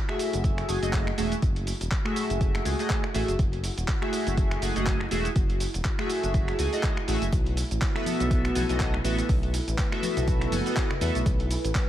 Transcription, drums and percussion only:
0.09 finger snap medium
0.19 open hi-hat loud
0.19 shaker medium
0.33 closed hi-hat medium
0.33 shaker soft
0.44 kick loud
0.44 closed hi-hat medium
0.44 shaker soft
0.58 finger snap medium
0.58 closed hi-hat soft
0.69 open hi-hat loud
0.69 shaker medium
0.83 closed hi-hat medium
0.83 shaker soft
0.93 kick loud
0.93 clap loud
0.93 closed hi-hat medium
0.93 shaker soft
1.07 finger snap medium
1.18 open hi-hat loud
1.18 shaker medium
1.32 closed hi-hat medium
1.32 shaker soft
1.42 kick loud
1.42 closed hi-hat medium
1.42 shaker soft
1.56 closed hi-hat soft
1.67 open hi-hat loud
1.67 shaker medium
1.81 closed hi-hat medium
1.81 shaker soft
1.91 kick loud
1.91 clap loud
1.91 closed hi-hat medium
1.91 shaker soft
2.06 finger snap medium
2.16 open hi-hat loud
2.16 shaker medium
2.30 closed hi-hat medium
2.30 shaker soft
2.41 kick loud
2.41 closed hi-hat medium
2.41 shaker soft
2.55 finger snap medium
2.55 closed hi-hat soft
2.65 open hi-hat loud
2.65 shaker medium
2.79 open hi-hat medium
2.79 shaker soft
2.90 kick loud
2.90 clap loud
2.90 closed hi-hat medium
2.90 shaker soft
3.04 finger snap medium
3.14 open hi-hat loud
3.14 shaker medium
3.28 closed hi-hat soft
3.28 shaker soft
3.39 kick loud
3.39 closed hi-hat medium
3.39 shaker soft
3.53 closed hi-hat soft
3.64 open hi-hat loud
3.64 shaker medium
3.78 closed hi-hat medium
3.78 shaker soft
3.88 kick loud
3.88 clap loud
3.88 closed hi-hat medium
3.88 shaker soft
4.02 finger snap medium
4.13 open hi-hat loud
4.13 shaker medium
4.27 closed hi-hat medium
4.27 shaker soft
4.37 kick loud
4.37 closed hi-hat medium
4.37 shaker soft
4.51 finger snap medium
4.51 closed hi-hat soft
4.62 open hi-hat loud
4.62 shaker medium
4.76 closed hi-hat soft
4.76 shaker soft
4.86 kick loud
4.86 clap loud
4.86 closed hi-hat medium
4.86 shaker soft
5.00 finger snap medium
5.11 open hi-hat loud
5.11 shaker medium
5.25 closed hi-hat medium
5.25 shaker soft
5.36 kick loud
5.36 closed hi-hat medium
5.36 shaker soft
5.50 closed hi-hat soft
5.60 open hi-hat loud
5.60 shaker medium
5.74 closed hi-hat soft
5.74 shaker soft
5.85 kick loud
5.85 clap loud
5.85 closed hi-hat medium
5.85 shaker soft
5.99 finger snap medium
6.10 open hi-hat loud
6.10 shaker medium
6.23 closed hi-hat soft
6.23 shaker soft
6.34 kick loud
6.34 closed hi-hat medium
6.34 shaker soft
6.48 finger snap medium
6.48 closed hi-hat soft
6.59 open hi-hat loud
6.59 shaker medium
6.73 open hi-hat medium
6.73 shaker soft
6.83 kick loud
6.83 clap loud
6.83 closed hi-hat medium
6.83 shaker soft
6.97 finger snap medium
7.08 open hi-hat loud
7.08 shaker medium
7.22 closed hi-hat soft
7.22 shaker soft
7.33 kick loud
7.33 closed hi-hat medium
7.33 shaker soft
7.46 closed hi-hat soft
7.57 closed hi-hat medium
7.57 open hi-hat loud
7.57 shaker medium
7.71 closed hi-hat soft
7.71 shaker soft
7.81 kick loud
7.81 snare loud
7.81 clap loud
7.81 closed hi-hat medium
7.81 shaker soft
7.96 finger snap medium
7.96 snare soft
8.06 closed hi-hat medium
8.06 open hi-hat loud
8.06 high conga medium
8.06 shaker medium
8.20 closed hi-hat soft
8.20 low conga medium
8.20 shaker soft
8.31 kick loud
8.31 closed hi-hat medium
8.31 shaker soft
8.45 finger snap medium
8.45 closed hi-hat soft
8.55 closed hi-hat medium
8.55 open hi-hat loud
8.55 high conga medium
8.55 shaker medium
8.69 snare medium
8.69 closed hi-hat soft
8.69 shaker soft
8.80 kick loud
8.80 snare loud
8.80 clap loud
8.80 closed hi-hat medium
8.80 shaker soft
8.94 finger snap medium
8.94 low conga medium
9.05 closed hi-hat medium
9.05 open hi-hat loud
9.05 shaker medium
9.19 snare medium
9.19 closed hi-hat medium
9.19 shaker soft
9.29 kick loud
9.29 closed hi-hat medium
9.29 open hi-hat medium
9.29 shaker soft
9.43 closed hi-hat soft
9.54 closed hi-hat medium
9.54 open hi-hat loud
9.54 shaker medium
9.68 closed hi-hat medium
9.68 shaker soft
9.78 kick loud
9.78 snare loud
9.78 clap loud
9.78 closed hi-hat medium
9.78 shaker soft
9.92 finger snap medium
10.02 closed hi-hat medium
10.02 open hi-hat medium
10.02 high conga medium
10.02 shaker medium
10.16 snare soft
10.16 closed hi-hat medium
10.16 low conga medium
10.16 shaker soft
10.28 kick loud
10.28 closed hi-hat medium
10.28 shaker soft
10.41 finger snap medium
10.41 closed hi-hat soft
10.52 closed hi-hat medium
10.52 open hi-hat loud
10.52 high conga medium
10.52 shaker medium
10.66 snare medium
10.66 open hi-hat medium
10.66 shaker soft
10.76 kick loud
10.76 snare loud
10.76 clap loud
10.76 closed hi-hat medium
10.76 shaker soft
10.91 finger snap medium
10.91 low conga medium
11.01 closed hi-hat medium
11.01 open hi-hat loud
11.01 shaker medium
11.15 closed hi-hat medium
11.15 shaker soft
11.26 kick loud
11.26 closed hi-hat medium
11.26 shaker soft
11.40 closed hi-hat soft
11.51 closed hi-hat medium
11.51 open hi-hat loud
11.51 shaker medium
11.64 closed hi-hat medium
11.64 shaker soft
11.75 kick loud
11.75 snare loud
11.75 clap loud
11.75 closed hi-hat medium
11.75 shaker soft

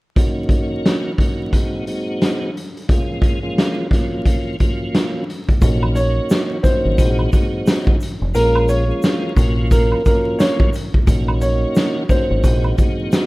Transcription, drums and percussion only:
0.16 kick loud
0.16 closed hi-hat medium
0.49 kick loud
0.49 closed hi-hat medium
0.86 snare loud
0.86 closed hi-hat medium
1.18 kick medium
1.18 closed hi-hat medium
1.53 kick medium
1.53 closed hi-hat medium
1.87 closed hi-hat medium
2.22 snare loud
2.22 closed hi-hat medium
2.57 closed hi-hat medium
2.77 closed hi-hat soft
2.89 kick loud
2.89 closed hi-hat medium
3.22 kick loud
3.22 closed hi-hat medium
3.58 snare loud
3.58 closed hi-hat medium
3.91 kick medium
3.91 snare soft
3.91 closed hi-hat medium
4.25 kick medium
4.25 closed hi-hat medium
4.60 kick medium
4.60 closed hi-hat medium
4.95 snare loud
4.95 closed hi-hat medium
5.30 closed hi-hat medium
5.49 kick medium
5.49 closed hi-hat soft
5.62 kick loud
5.62 closed hi-hat medium
5.62 shaker medium
5.83 high woodblock medium
5.96 closed hi-hat medium
5.96 shaker medium
6.30 snare loud
6.30 closed hi-hat medium
6.30 shaker medium
6.64 kick medium
6.64 closed hi-hat medium
6.64 shaker soft
6.98 kick medium
6.98 closed hi-hat loud
6.98 shaker medium
7.19 high woodblock medium
7.33 kick medium
7.33 closed hi-hat medium
7.33 shaker soft
7.67 snare loud
7.67 closed hi-hat medium
7.67 shaker medium
7.87 kick loud
8.01 closed hi-hat medium
8.01 shaker medium
8.35 closed hi-hat medium
8.35 shaker medium
8.55 high woodblock medium
8.69 closed hi-hat medium
8.69 shaker medium
9.03 snare loud
9.03 closed hi-hat medium
9.03 shaker medium
9.37 kick medium
9.37 closed hi-hat medium
9.37 shaker soft
9.71 kick medium
9.71 closed hi-hat loud
9.71 shaker medium
9.92 high woodblock medium
10.06 kick medium
10.06 closed hi-hat medium
10.06 shaker soft
10.40 snare loud
10.40 closed hi-hat medium
10.40 shaker medium
10.60 kick loud
10.73 closed hi-hat medium
10.73 shaker medium
10.94 kick medium
11.07 kick loud
11.07 closed hi-hat medium
11.07 shaker medium
11.28 high woodblock medium
11.41 closed hi-hat medium
11.41 shaker medium
11.75 snare loud
11.75 closed hi-hat medium
11.75 shaker medium
12.09 kick medium
12.09 closed hi-hat medium
12.09 shaker soft
12.44 kick medium
12.44 closed hi-hat loud
12.44 shaker medium
12.64 high woodblock medium
12.78 kick medium
12.78 closed hi-hat medium
12.78 shaker soft
13.12 snare loud
13.12 closed hi-hat medium
13.12 shaker medium

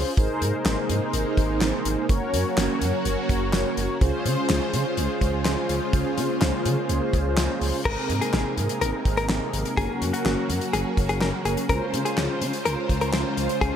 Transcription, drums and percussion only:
0.17 kick loud
0.17 closed hi-hat medium
0.42 closed hi-hat medium
0.65 snare loud
0.65 clap medium
0.65 closed hi-hat medium
0.90 closed hi-hat medium
1.13 closed hi-hat medium
1.37 kick loud
1.37 closed hi-hat medium
1.61 snare loud
1.61 clap medium
1.61 closed hi-hat medium
1.85 closed hi-hat medium
2.09 kick loud
2.09 closed hi-hat medium
2.34 closed hi-hat medium
2.57 snare loud
2.57 clap medium
2.57 closed hi-hat medium
2.81 closed hi-hat medium
3.05 closed hi-hat medium
3.29 kick loud
3.29 closed hi-hat medium
3.53 snare loud
3.53 clap medium
3.53 closed hi-hat medium
3.77 closed hi-hat medium
4.01 kick loud
4.01 closed hi-hat medium
4.26 closed hi-hat medium
4.49 snare loud
4.49 clap medium
4.49 closed hi-hat medium
4.74 closed hi-hat medium
4.97 closed hi-hat medium
5.21 kick loud
5.21 closed hi-hat medium
5.45 snare loud
5.45 clap medium
5.45 closed hi-hat medium
5.69 closed hi-hat medium
5.93 kick loud
5.93 closed hi-hat medium
6.18 closed hi-hat medium
6.41 snare loud
6.41 clap medium
6.41 closed hi-hat medium
6.65 closed hi-hat medium
6.89 closed hi-hat medium
7.13 kick loud
7.13 closed hi-hat medium
7.37 snare loud
7.37 clap medium
7.37 closed hi-hat medium
7.61 open hi-hat medium
7.85 kick loud
7.85 crash loud
8.10 closed hi-hat medium
8.22 closed hi-hat medium
8.34 snare loud
8.34 clap medium
8.57 closed hi-hat medium
8.69 closed hi-hat medium
8.81 closed hi-hat medium
9.05 kick loud
9.05 closed hi-hat medium
9.17 closed hi-hat soft
9.29 snare loud
9.29 clap medium
9.53 closed hi-hat medium
9.65 closed hi-hat medium
9.77 kick loud
9.77 closed hi-hat medium
10.02 closed hi-hat medium
10.14 closed hi-hat medium
10.26 snare loud
10.26 clap medium
10.50 closed hi-hat medium
10.61 closed hi-hat medium
10.73 closed hi-hat medium
10.97 kick medium
10.97 closed hi-hat medium
11.09 closed hi-hat medium
11.21 snare loud
11.21 clap medium
11.45 closed hi-hat medium
11.57 closed hi-hat medium
11.69 kick loud
11.69 closed hi-hat medium
11.94 closed hi-hat medium
12.06 closed hi-hat medium
12.18 snare loud
12.18 clap loud
12.42 closed hi-hat medium
12.53 closed hi-hat medium
12.65 closed hi-hat medium
12.89 kick medium
12.89 closed hi-hat medium
13.01 closed hi-hat soft
13.13 snare loud
13.13 clap medium
13.37 closed hi-hat medium
13.49 closed hi-hat medium
13.61 kick loud
13.61 closed hi-hat medium

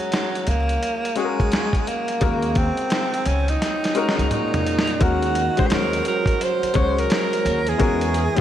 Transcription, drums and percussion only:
0.12 snare loud
0.12 closed hi-hat medium
0.35 closed hi-hat soft
0.47 closed hi-hat medium
0.69 closed hi-hat soft
0.83 closed hi-hat medium
1.05 closed hi-hat soft
1.16 closed hi-hat medium
1.40 kick medium
1.40 closed hi-hat soft
1.52 snare medium
1.52 closed hi-hat medium
1.73 kick medium
1.73 closed hi-hat soft
1.87 closed hi-hat medium
2.08 closed hi-hat soft
2.21 kick medium
2.21 closed hi-hat medium
2.43 closed hi-hat soft
2.55 kick medium
2.55 closed hi-hat medium
2.77 closed hi-hat soft
2.90 snare loud
2.90 closed hi-hat medium
3.14 closed hi-hat soft
3.25 closed hi-hat medium
3.48 closed hi-hat medium
3.62 snare medium
3.62 closed hi-hat medium
3.84 snare soft
3.84 closed hi-hat medium
3.95 closed hi-hat medium
4.09 snare medium
4.19 closed hi-hat soft
4.31 closed hi-hat medium
4.31 mid tom medium
4.54 closed hi-hat soft
4.54 floor tom medium
4.67 closed hi-hat medium
4.79 snare medium
4.87 closed hi-hat soft
5.01 kick loud
5.01 closed hi-hat medium
5.22 closed hi-hat soft
5.35 closed hi-hat medium
5.57 kick medium
5.57 closed hi-hat soft
5.70 snare loud
5.70 closed hi-hat medium
5.93 closed hi-hat medium
6.05 closed hi-hat medium
6.26 kick medium
6.26 closed hi-hat medium
6.41 closed hi-hat medium
6.63 closed hi-hat medium
6.74 kick medium
6.74 closed hi-hat medium
6.98 closed hi-hat soft
7.10 snare loud
7.10 closed hi-hat medium
7.33 closed hi-hat medium
7.46 closed hi-hat medium
7.67 closed hi-hat medium
7.80 kick loud
7.80 closed hi-hat medium
8.01 closed hi-hat medium
8.14 closed hi-hat medium
8.37 closed hi-hat medium

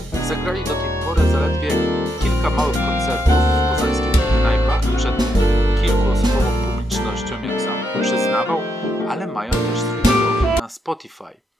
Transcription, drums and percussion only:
0.14 kick soft
0.14 open hi-hat soft
0.66 closed hi-hat medium
1.01 open hi-hat soft
1.17 kick soft
1.17 open hi-hat soft
1.70 closed hi-hat medium
2.06 open hi-hat soft
2.22 kick soft
2.22 open hi-hat soft
2.57 snare soft
2.73 closed hi-hat medium
3.10 open hi-hat soft
3.26 kick soft
3.26 open hi-hat soft
3.78 closed hi-hat medium
4.14 kick medium
4.14 ride medium
4.82 closed hi-hat medium
5.19 snare medium
5.35 kick soft
5.35 open hi-hat soft
5.87 closed hi-hat medium
6.23 snare medium
6.23 open hi-hat soft
6.40 kick soft
6.40 open hi-hat soft
6.91 closed hi-hat medium
9.52 kick soft
9.52 ride medium
10.04 kick soft
10.04 snare medium
10.04 hi-hat pedal medium
10.04 ride medium
10.40 kick medium
10.57 ride medium

